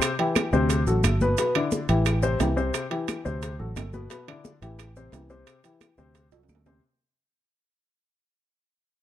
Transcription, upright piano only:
0.00 0.12 C3 medium
0.00 0.13 C4 medium
0.00 0.13 C5 medium
0.19 0.47 E3 medium
0.19 0.47 E4 medium
0.19 0.47 G4 medium
0.53 0.81 C3 medium
0.53 0.81 C4 medium
0.53 0.81 C5 medium
0.87 1.15 F#3 medium
0.87 1.15 F#4 medium
0.87 1.15 A4 medium
1.22 1.35 B2 medium
1.22 1.36 B3 medium
1.22 1.36 B4 medium
1.38 1.52 B2 medium
1.38 1.52 B3 medium
1.38 1.53 B4 medium
1.55 1.83 D3 medium
1.55 1.83 D4 medium
1.55 1.83 E4 medium
1.89 2.17 E3 medium
1.89 2.17 E4 medium
1.89 2.17 G4 medium
2.22 2.37 C3 medium
2.22 2.37 C4 medium
2.22 2.37 C5 medium
2.40 2.54 E3 medium
2.40 2.54 E4 medium
2.40 2.54 G4 medium
2.56 2.85 C3 medium
2.56 2.85 C4 medium
2.56 2.85 C5 medium
2.91 3.19 E3 medium
2.91 3.19 E4 medium
2.91 3.19 G4 medium
3.25 3.53 C3 medium
3.25 3.53 C4 medium
3.25 3.53 C5 medium
3.59 3.87 F#3 medium
3.59 3.87 F#4 medium
3.59 3.88 A4 medium
3.93 4.07 B2 medium
3.93 4.08 B3 medium
3.93 4.08 B4 medium
4.11 4.25 B2 medium
4.11 4.25 B3 medium
4.11 4.25 B4 medium
4.28 4.56 D3 medium
4.28 4.56 D4 medium
4.28 4.56 E4 medium
4.62 4.90 E3 medium
4.62 4.90 E4 medium
4.62 4.90 G4 medium
4.96 5.10 C3 medium
4.96 5.10 C4 medium
4.96 5.10 C5 medium
5.13 5.27 E3 medium
5.13 5.27 E4 medium
5.13 5.27 G4 medium
5.30 5.58 C3 medium
5.30 5.58 C4 medium
5.30 5.58 C5 medium
5.64 5.92 E3 medium
5.64 5.92 E4 medium
5.64 5.92 G4 medium
5.98 6.26 C3 medium
5.98 6.26 C4 medium
5.98 6.26 C5 medium
6.32 6.60 F#3 medium
6.32 6.60 F#4 medium
6.32 6.60 A4 medium
6.66 6.80 C3 medium
6.66 6.80 C4 medium
6.66 6.80 C5 medium

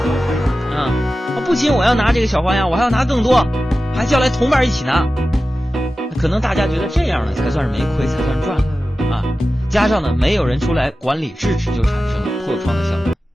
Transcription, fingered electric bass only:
0.07 0.47 F#1 loud
0.47 0.82 A#1 medium
0.88 1.09 B1 medium
1.69 2.04 A#1 loud
2.09 2.81 B1 medium
2.91 3.26 B1 loud
3.32 3.67 A#1 medium
3.72 4.13 G#1 loud
4.13 4.48 A#1 medium
4.54 4.75 B1 medium
4.95 5.15 C#2 loud
5.19 5.33 D#2 medium
5.34 5.91 B1 loud
6.17 6.52 B1 medium
6.57 6.77 B1 loud
6.97 7.32 C#2 medium
7.38 7.74 B1 medium
7.78 8.14 B1 loud
8.19 8.40 G#1 medium
8.59 8.95 F#1 medium
9.01 9.36 A1 loud
9.41 9.98 B1 medium
10.06 10.20 D#2 medium
10.22 10.58 B1 medium
10.62 10.83 G#1 medium
11.43 11.79 A1 loud
11.84 12.19 B1 medium
12.65 13.01 E2 loud
13.06 13.13 E2 medium

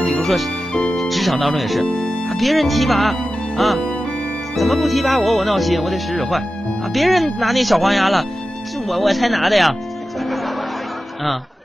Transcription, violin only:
0.00 0.26 F6 loud
0.24 0.74 D6 medium
0.72 1.21 C6 medium
1.19 1.69 B5 medium
1.68 2.64 A5 medium
2.62 2.88 D6 medium
2.86 3.09 C6 medium
3.10 3.35 B5 medium
3.34 3.59 A5 medium
3.57 4.06 B5 medium
4.07 4.57 D6 medium
4.55 5.58 E6 medium
5.56 6.64 G#5 medium
6.64 7.82 G#5 medium
7.80 9.57 A5 medium
9.58 10.17 F4 soft
10.16 11.37 E4 soft

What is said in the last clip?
比如说，职场当中也是啊，别人提拔啊，怎么不提拔我？我闹心，我得使使坏啊。别人拿那小黄鸭了，这我我才拿的呀。啊